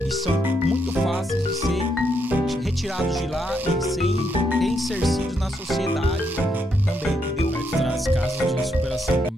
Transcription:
Already playing: A#4
0.11 G4
0.28 G2 C4 D#4 E4 G4, high conga, short guiro
0.44 C4, short guiro
0.61 E2 C4, high conga, long guiro
0.95 G2 C4 E4 G4, high conga, short guiro
1.13 short guiro
1.29 G1 A#4, high conga, long guiro
1.46 G4
1.62 D2 B3 D4 D#4 G4, high conga, short guiro
1.80 A#3, short guiro
1.97 B1 B3, high conga, long guiro
2.31 D2 B3 D4 G4, high conga, low conga, short guiro
2.48 short guiro
2.65 F1, high conga, long guiro
2.98 C2 C4 F4 A4, high conga, short guiro
3.15 F5, short guiro
3.32 A1 D#5, high conga, long guiro
3.49 C5
3.66 C2 C4 F4 G4 A4, high conga, short guiro
3.83 F#4, short guiro
4.00 G1 F4, high conga, long guiro
4.17 D#4, low conga
4.34 D2 A#3 B3 D4 G4, high conga, short guiro
4.51 B3, short guiro
4.68 B1, high conga, long guiro
5.02 E2 B3 D4 G4, high conga, low conga, short guiro
5.19 D2, short guiro
5.36 C2, bombo low, high conga, long guiro
5.53 bombo rim
5.69 G2 C4 E4 G4, bombo rim, high conga, short guiro
5.87 E4, short guiro
6.03 E2 G4, bombo low, high conga, long guiro
6.19 A4
6.37 G2 C4 E4 A4, bombo rim, high conga, short guiro
6.54 short guiro
6.71 G1, bombo low, high conga, long guiro
6.87 D5, bombo rim
7.05 D2 B3 D4 G4 A4, bombo rim, high conga, short guiro
7.22 G4, short guiro
7.39 B1 E4, bombo low, high conga, long guiro
7.55 D4
7.72 C2 B3 D4 E4, bombo rim, high conga, low conga, short guiro
7.90 short guiro
8.06 F1 C5, bombo low, high conga, long guiro
8.23 D#5, bombo rim
8.40 C2 C4 F4 A4 C5, bombo rim, high conga, short guiro
8.57 D#5, short guiro
8.73 A1 C5, bombo low, high conga, long guiro
8.91 D#5
9.08 C2 C4 F4 A4 C5, bombo low, bombo rim, high conga, short guiro
9.25 D#5, short guiro

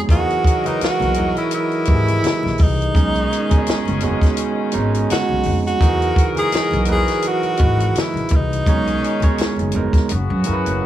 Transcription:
Already playing: B2 G#3 D#4 C#5 D5 D#5
0.08 E2 E3 F#3 D#4 F#4 G#4 A#4 D#5, kick, closed hi-hat, low conga
0.30 closed hi-hat
0.44 kick, closed hi-hat
0.64 E3 D#4 F#4 B4, closed hi-hat, high conga
0.81 F#4, muted upright bass stroke, snare, closed hi-hat, muted conga
1.00 B1, closed hi-hat, high conga
1.14 E3 F#4 A#4 D#5, closed hi-hat, low conga
1.36 E4, closed hi-hat
1.51 E4, closed hi-hat
1.71 closed hi-hat
1.85 G#1 E3 F#4 G4 D#5, kick, closed hi-hat
1.95 G#4
2.08 closed hi-hat
2.24 snare, closed hi-hat, muted conga, high conga
2.43 A#1, snare, high conga
2.58 C2, kick, open hi-hat, high conga, low conga
2.62 D#4
2.82 closed hi-hat
2.94 B1 B2 D#3 G#3 C#4 D#4 G#4, kick, closed hi-hat, low conga
3.14 closed hi-hat, muted conga
3.33 closed hi-hat
3.49 B2 G#3 C#4 D#4, kick, closed hi-hat, high conga
3.67 muted upright bass stroke, snare, closed hi-hat, muted conga
3.85 F#1, closed hi-hat, high conga
4.00 B2 G#3 C#4 F#4, closed hi-hat, low conga
4.22 kick, snare, closed hi-hat
4.37 closed hi-hat
4.72 G#1 B2 G#3 C#4 D#4, closed hi-hat
4.94 closed hi-hat
5.10 F#4, snare, closed hi-hat, muted conga, high conga
5.29 B1, high conga
5.43 F2, open hi-hat, high conga, low conga
5.67 F#4, closed hi-hat
5.81 E2 E3 F#3 D#4 F#4 G#4 A#4 D#5, kick, closed hi-hat, muted conga, low conga
6.02 closed hi-hat
6.16 kick, closed hi-hat
6.35 E3 D#4 F#4 G#4, closed hi-hat, high conga
6.39 G#4
6.52 muted upright bass stroke, snare, closed hi-hat, muted conga
6.71 B1, closed hi-hat, high conga
6.85 E3 D#4 F#4 B4, closed hi-hat, low conga
6.92 G#4
7.08 snare, closed hi-hat
7.22 closed hi-hat, muted conga
7.27 F#4
7.43 closed hi-hat, muted conga
7.57 G#1 E3 F#4 B4 D#5, kick, closed hi-hat
7.80 closed hi-hat
7.95 snare, closed hi-hat, muted conga, high conga
8.00 E4
8.14 A#1, closed hi-hat, high conga
8.29 C2, kick, closed hi-hat, high conga, low conga
8.35 D#4
8.53 closed hi-hat
8.66 B1 B2 D#3 G#3 C#4 D#4 G#4 C#5, kick, closed hi-hat, muted conga, low conga
8.85 closed hi-hat, muted conga
9.04 closed hi-hat
9.20 B2 G#3 D#4 C#5, kick, closed hi-hat, high conga
9.38 muted upright bass stroke, snare, closed hi-hat, muted conga
9.56 F#1, closed hi-hat, high conga
9.72 B2 G#3, closed hi-hat, low conga
9.76 D#4 A#4
9.93 kick, snare, closed hi-hat
10.09 F#1 C#3 B3 F#4, closed hi-hat
10.30 F#2
10.44 F#3 C#4 E4 A#4, closed hi-hat
10.48 F#2
10.54 B4
10.66 F#1, closed hi-hat
10.82 E5

